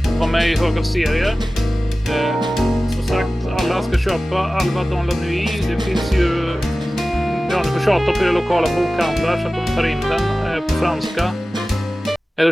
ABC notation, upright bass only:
X:1
M:4/4
L:1/8
Q:"Swing" 1/4=118
K:D#phr
V:1 name="Upright bass" clef=bass
F,,,2 G,,,2 E,,,2 G,,,2 | B,,,2 F,,,2 A,,,2 B,,,2 | D,,2 C,,2 D,,2 A,,,2 | [K:Cm] C,,2 D,,2 D,,2 C,,2 |
B,,,2 A,,,2 =A,,,2 ^F,,,2 | A,,, z E,, z A,,2 G,,2 |]